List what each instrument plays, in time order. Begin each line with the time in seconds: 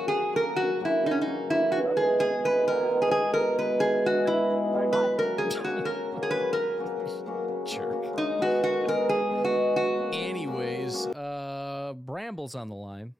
Already playing: hammered dulcimer F#3
0.08 hammered dulcimer C#3, resonator guitar played with a steel bar G#4
0.33 hammered dulcimer F#3 A#3 C#4 F#4, resonator guitar played with a steel bar A#4
0.55 hammered dulcimer F#3, resonator guitar played with a steel bar F#4
0.80 hammered dulcimer F#3 A#3 C#4 F#4
0.85 resonator guitar played with a steel bar E4
1.03 hammered dulcimer C#3, resonator guitar played with a steel bar D#4
1.11 resonator guitar played with a steel bar C#4
1.21 resonator guitar played with a steel bar D#4
1.26 hammered dulcimer F#3 A#3 C#4 F#4
1.50 hammered dulcimer F#3 A#3 C#4 F#4, resonator guitar played with a steel bar E4
1.72 hammered dulcimer E3, resonator guitar played with a steel bar F#4
1.97 hammered dulcimer G#3 B3 E4 G#4, resonator guitar played with a steel bar G#4
2.19 hammered dulcimer B2, resonator guitar played with a steel bar G#4
2.44 hammered dulcimer G#3 B3 E4 G#4, resonator guitar played with a steel bar B4
2.65 hammered dulcimer E3, resonator guitar played with a steel bar A#4
2.90 hammered dulcimer G#3 B3 E4 G#4
3.02 resonator guitar played with a steel bar G#4
3.10 hammered dulcimer G#3 B3 E4 G#4, resonator guitar played with a steel bar G#4
3.32 hammered dulcimer B2, resonator guitar played with a steel bar A#4
3.57 hammered dulcimer G#3 B3 E4 G#4, resonator guitar played with a steel bar B4
3.79 hammered dulcimer E3, resonator guitar played with a steel bar G#4
4.05 hammered dulcimer G#3 B3 E4 G#4, resonator guitar played with a steel bar F#4
4.26 hammered dulcimer B2, resonator guitar played with a steel bar E4
4.50 hammered dulcimer G#3 B3 E4 G#4
4.73 hammered dulcimer G#3 B3 E4 G#4
4.93 hammered dulcimer F#3, resonator guitar played with a steel bar B4
5.18 hammered dulcimer F#3 A#3 C#4 F#4, resonator guitar played with a steel bar A#4
5.38 hammered dulcimer C#3, resonator guitar played with a steel bar G#4
5.64 hammered dulcimer F#3 A#3 C#4 F#4, resonator guitar played with a steel bar F#4
5.85 hammered dulcimer F#3, resonator guitar played with a steel bar A#4
6.12 hammered dulcimer F#3 A#3 C#4 F#4
6.23 resonator guitar played with a steel bar G#4
6.31 hammered dulcimer F#3 A#3 C#4 F#4, resonator guitar played with a steel bar B4
6.53 hammered dulcimer C#3, resonator guitar played with a steel bar A#4
6.78 hammered dulcimer F#3 A#3 C#4 F#4
7.00 hammered dulcimer F#3
7.26 hammered dulcimer F#3 A#3 C#4 F#4
7.48 hammered dulcimer C#3
7.71 hammered dulcimer F#3 A#3 C#4 F#4
7.91 hammered dulcimer F#3 A#3 C#4 F#4
8.13 hammered dulcimer G#3
8.18 resonator guitar played with a steel bar D#4
8.38 hammered dulcimer G#3 B3 D#4 G#4, resonator guitar played with a steel bar F#4
8.61 hammered dulcimer D#3, resonator guitar played with a steel bar F#4
8.86 hammered dulcimer G#3 B3 D#4 G#4, resonator guitar played with a steel bar A#4
9.08 hammered dulcimer G#3, resonator guitar played with a steel bar G#4
9.31 hammered dulcimer G#3 B3 D#4 G#4
9.44 resonator guitar played with a steel bar F#4
9.52 hammered dulcimer G#3 B3 D#4 G#4
9.73 hammered dulcimer F#3, resonator guitar played with a steel bar F#4
9.98 hammered dulcimer F#3 A#3 C#4 F#4
10.21 hammered dulcimer C#3
10.46 hammered dulcimer F#3 A#3 C#4 F#4
10.68 hammered dulcimer F#3
10.92 hammered dulcimer F#3 A#3 C#4 F#4